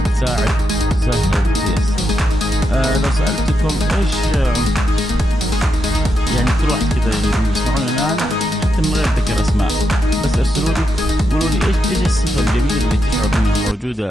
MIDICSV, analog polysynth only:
0, 0, Header, 1, 2, 480
1, 0, Start_track
1, 0, Tempo, 428571
1, 58, Time_signature, 4, 2, 24, 8
1, 15359, End_track
2, 0, Start_track
2, 0, Title_t, "Analog polysynth"
2, 0, Program_c, 0, 90
2, 58, Note_on_c, 0, 68, 78
2, 59, Note_on_c, 0, 63, 83
2, 59, Note_on_c, 0, 75, 93
2, 195, Note_off_c, 0, 63, 0
2, 195, Note_off_c, 0, 68, 0
2, 195, Note_off_c, 0, 75, 0
2, 423, Note_on_c, 0, 63, 81
2, 423, Note_on_c, 0, 68, 70
2, 423, Note_on_c, 0, 75, 88
2, 634, Note_off_c, 0, 63, 0
2, 634, Note_off_c, 0, 68, 0
2, 634, Note_off_c, 0, 75, 0
2, 777, Note_on_c, 0, 75, 86
2, 778, Note_on_c, 0, 63, 80
2, 778, Note_on_c, 0, 68, 73
2, 991, Note_off_c, 0, 63, 0
2, 991, Note_off_c, 0, 68, 0
2, 991, Note_off_c, 0, 75, 0
2, 1142, Note_on_c, 0, 75, 94
2, 1143, Note_on_c, 0, 63, 83
2, 1143, Note_on_c, 0, 68, 79
2, 1354, Note_off_c, 0, 63, 0
2, 1354, Note_off_c, 0, 68, 0
2, 1354, Note_off_c, 0, 75, 0
2, 1622, Note_on_c, 0, 63, 97
2, 1622, Note_on_c, 0, 68, 89
2, 1622, Note_on_c, 0, 75, 106
2, 1833, Note_off_c, 0, 68, 0
2, 1834, Note_off_c, 0, 63, 0
2, 1834, Note_off_c, 0, 75, 0
2, 1977, Note_on_c, 0, 68, 78
2, 1978, Note_on_c, 0, 63, 86
2, 1978, Note_on_c, 0, 75, 94
2, 2115, Note_off_c, 0, 63, 0
2, 2115, Note_off_c, 0, 68, 0
2, 2115, Note_off_c, 0, 75, 0
2, 2343, Note_on_c, 0, 63, 78
2, 2343, Note_on_c, 0, 68, 73
2, 2343, Note_on_c, 0, 75, 87
2, 2554, Note_off_c, 0, 63, 0
2, 2554, Note_off_c, 0, 68, 0
2, 2554, Note_off_c, 0, 75, 0
2, 2698, Note_on_c, 0, 63, 78
2, 2698, Note_on_c, 0, 68, 77
2, 2698, Note_on_c, 0, 75, 91
2, 2911, Note_off_c, 0, 63, 0
2, 2911, Note_off_c, 0, 68, 0
2, 2911, Note_off_c, 0, 75, 0
2, 3062, Note_on_c, 0, 68, 75
2, 3063, Note_on_c, 0, 63, 85
2, 3063, Note_on_c, 0, 75, 94
2, 3274, Note_off_c, 0, 63, 0
2, 3274, Note_off_c, 0, 68, 0
2, 3274, Note_off_c, 0, 75, 0
2, 3542, Note_on_c, 0, 63, 99
2, 3542, Note_on_c, 0, 68, 91
2, 3542, Note_on_c, 0, 75, 108
2, 3753, Note_off_c, 0, 63, 0
2, 3753, Note_off_c, 0, 68, 0
2, 3753, Note_off_c, 0, 75, 0
2, 3897, Note_on_c, 0, 63, 84
2, 3898, Note_on_c, 0, 68, 76
2, 3898, Note_on_c, 0, 75, 97
2, 4035, Note_off_c, 0, 63, 0
2, 4035, Note_off_c, 0, 68, 0
2, 4035, Note_off_c, 0, 75, 0
2, 4263, Note_on_c, 0, 63, 78
2, 4263, Note_on_c, 0, 68, 71
2, 4263, Note_on_c, 0, 75, 87
2, 4474, Note_off_c, 0, 63, 0
2, 4474, Note_off_c, 0, 68, 0
2, 4474, Note_off_c, 0, 75, 0
2, 4618, Note_on_c, 0, 63, 80
2, 4618, Note_on_c, 0, 68, 71
2, 4618, Note_on_c, 0, 75, 89
2, 4831, Note_off_c, 0, 63, 0
2, 4831, Note_off_c, 0, 68, 0
2, 4831, Note_off_c, 0, 75, 0
2, 4983, Note_on_c, 0, 63, 83
2, 4983, Note_on_c, 0, 68, 80
2, 4983, Note_on_c, 0, 75, 92
2, 5194, Note_off_c, 0, 63, 0
2, 5194, Note_off_c, 0, 68, 0
2, 5194, Note_off_c, 0, 75, 0
2, 5462, Note_on_c, 0, 63, 100
2, 5462, Note_on_c, 0, 68, 88
2, 5462, Note_on_c, 0, 75, 107
2, 5673, Note_off_c, 0, 63, 0
2, 5674, Note_off_c, 0, 68, 0
2, 5674, Note_off_c, 0, 75, 0
2, 5818, Note_on_c, 0, 63, 86
2, 5818, Note_on_c, 0, 68, 78
2, 5818, Note_on_c, 0, 75, 93
2, 5955, Note_off_c, 0, 63, 0
2, 5955, Note_off_c, 0, 68, 0
2, 5955, Note_off_c, 0, 75, 0
2, 6183, Note_on_c, 0, 63, 77
2, 6183, Note_on_c, 0, 68, 73
2, 6183, Note_on_c, 0, 75, 87
2, 6394, Note_off_c, 0, 63, 0
2, 6394, Note_off_c, 0, 68, 0
2, 6394, Note_off_c, 0, 75, 0
2, 6538, Note_on_c, 0, 63, 82
2, 6538, Note_on_c, 0, 68, 75
2, 6538, Note_on_c, 0, 75, 89
2, 6751, Note_off_c, 0, 63, 0
2, 6751, Note_off_c, 0, 68, 0
2, 6751, Note_off_c, 0, 75, 0
2, 6902, Note_on_c, 0, 68, 77
2, 6902, Note_on_c, 0, 75, 89
2, 6903, Note_on_c, 0, 63, 83
2, 7113, Note_off_c, 0, 75, 0
2, 7114, Note_off_c, 0, 63, 0
2, 7114, Note_off_c, 0, 68, 0
2, 7382, Note_on_c, 0, 63, 99
2, 7382, Note_on_c, 0, 68, 90
2, 7382, Note_on_c, 0, 75, 107
2, 7593, Note_off_c, 0, 68, 0
2, 7593, Note_off_c, 0, 75, 0
2, 7594, Note_off_c, 0, 63, 0
2, 7738, Note_on_c, 0, 63, 86
2, 7738, Note_on_c, 0, 68, 80
2, 7738, Note_on_c, 0, 75, 95
2, 7875, Note_off_c, 0, 63, 0
2, 7875, Note_off_c, 0, 68, 0
2, 7875, Note_off_c, 0, 75, 0
2, 8102, Note_on_c, 0, 63, 80
2, 8102, Note_on_c, 0, 68, 74
2, 8102, Note_on_c, 0, 75, 87
2, 8313, Note_off_c, 0, 63, 0
2, 8313, Note_off_c, 0, 68, 0
2, 8313, Note_off_c, 0, 75, 0
2, 8458, Note_on_c, 0, 63, 80
2, 8458, Note_on_c, 0, 68, 72
2, 8458, Note_on_c, 0, 75, 94
2, 8671, Note_off_c, 0, 63, 0
2, 8671, Note_off_c, 0, 68, 0
2, 8671, Note_off_c, 0, 75, 0
2, 8823, Note_on_c, 0, 63, 85
2, 8823, Note_on_c, 0, 68, 77
2, 8823, Note_on_c, 0, 75, 90
2, 9034, Note_off_c, 0, 63, 0
2, 9034, Note_off_c, 0, 68, 0
2, 9034, Note_off_c, 0, 75, 0
2, 9303, Note_on_c, 0, 63, 101
2, 9303, Note_on_c, 0, 68, 89
2, 9303, Note_on_c, 0, 75, 107
2, 9514, Note_off_c, 0, 63, 0
2, 9514, Note_off_c, 0, 68, 0
2, 9514, Note_off_c, 0, 75, 0
2, 9658, Note_on_c, 0, 63, 86
2, 9658, Note_on_c, 0, 68, 79
2, 9658, Note_on_c, 0, 75, 97
2, 9795, Note_off_c, 0, 63, 0
2, 9795, Note_off_c, 0, 68, 0
2, 9795, Note_off_c, 0, 75, 0
2, 10022, Note_on_c, 0, 63, 78
2, 10023, Note_on_c, 0, 68, 74
2, 10023, Note_on_c, 0, 75, 86
2, 10234, Note_off_c, 0, 63, 0
2, 10234, Note_off_c, 0, 68, 0
2, 10234, Note_off_c, 0, 75, 0
2, 10378, Note_on_c, 0, 63, 81
2, 10378, Note_on_c, 0, 68, 75
2, 10378, Note_on_c, 0, 75, 89
2, 10591, Note_off_c, 0, 63, 0
2, 10591, Note_off_c, 0, 68, 0
2, 10591, Note_off_c, 0, 75, 0
2, 10742, Note_on_c, 0, 68, 79
2, 10743, Note_on_c, 0, 63, 87
2, 10743, Note_on_c, 0, 75, 91
2, 10954, Note_off_c, 0, 63, 0
2, 10954, Note_off_c, 0, 68, 0
2, 10954, Note_off_c, 0, 75, 0
2, 11223, Note_on_c, 0, 63, 96
2, 11223, Note_on_c, 0, 68, 91
2, 11223, Note_on_c, 0, 75, 110
2, 11434, Note_off_c, 0, 63, 0
2, 11434, Note_off_c, 0, 68, 0
2, 11434, Note_off_c, 0, 75, 0
2, 11578, Note_on_c, 0, 63, 87
2, 11578, Note_on_c, 0, 68, 77
2, 11578, Note_on_c, 0, 75, 95
2, 11715, Note_off_c, 0, 63, 0
2, 11715, Note_off_c, 0, 68, 0
2, 11715, Note_off_c, 0, 75, 0
2, 11943, Note_on_c, 0, 63, 78
2, 11943, Note_on_c, 0, 68, 76
2, 11943, Note_on_c, 0, 75, 90
2, 12154, Note_off_c, 0, 63, 0
2, 12154, Note_off_c, 0, 68, 0
2, 12154, Note_off_c, 0, 75, 0
2, 12298, Note_on_c, 0, 63, 82
2, 12298, Note_on_c, 0, 68, 75
2, 12298, Note_on_c, 0, 75, 90
2, 12511, Note_off_c, 0, 63, 0
2, 12511, Note_off_c, 0, 68, 0
2, 12511, Note_off_c, 0, 75, 0
2, 12662, Note_on_c, 0, 63, 83
2, 12662, Note_on_c, 0, 68, 77
2, 12663, Note_on_c, 0, 75, 93
2, 12873, Note_off_c, 0, 68, 0
2, 12874, Note_off_c, 0, 63, 0
2, 12874, Note_off_c, 0, 75, 0
2, 13142, Note_on_c, 0, 63, 98
2, 13142, Note_on_c, 0, 68, 90
2, 13143, Note_on_c, 0, 75, 104
2, 13354, Note_off_c, 0, 63, 0
2, 13354, Note_off_c, 0, 68, 0
2, 13354, Note_off_c, 0, 75, 0
2, 13498, Note_on_c, 0, 63, 85
2, 13498, Note_on_c, 0, 68, 81
2, 13498, Note_on_c, 0, 75, 97
2, 13635, Note_off_c, 0, 63, 0
2, 13635, Note_off_c, 0, 68, 0
2, 13635, Note_off_c, 0, 75, 0
2, 13862, Note_on_c, 0, 68, 74
2, 13862, Note_on_c, 0, 75, 85
2, 13863, Note_on_c, 0, 63, 77
2, 14074, Note_off_c, 0, 63, 0
2, 14074, Note_off_c, 0, 68, 0
2, 14074, Note_off_c, 0, 75, 0
2, 14218, Note_on_c, 0, 63, 83
2, 14218, Note_on_c, 0, 68, 74
2, 14218, Note_on_c, 0, 75, 90
2, 14431, Note_off_c, 0, 63, 0
2, 14431, Note_off_c, 0, 68, 0
2, 14431, Note_off_c, 0, 75, 0
2, 14582, Note_on_c, 0, 63, 84
2, 14583, Note_on_c, 0, 68, 74
2, 14583, Note_on_c, 0, 75, 93
2, 14794, Note_off_c, 0, 63, 0
2, 14794, Note_off_c, 0, 68, 0
2, 14794, Note_off_c, 0, 75, 0
2, 15063, Note_on_c, 0, 63, 100
2, 15063, Note_on_c, 0, 68, 91
2, 15063, Note_on_c, 0, 75, 104
2, 15274, Note_off_c, 0, 63, 0
2, 15274, Note_off_c, 0, 68, 0
2, 15274, Note_off_c, 0, 75, 0
2, 15359, End_track
0, 0, End_of_file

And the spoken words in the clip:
تساعد تسهل تيسر. آه لو سألتكم إيش آه يعني كل واحد كذا يسمعون الآن حتى من غير ذكر أسماء بس أرسلوا لي قولوا لي إيش إيش الصفة الجميلة اللي تشعر إنها موجودة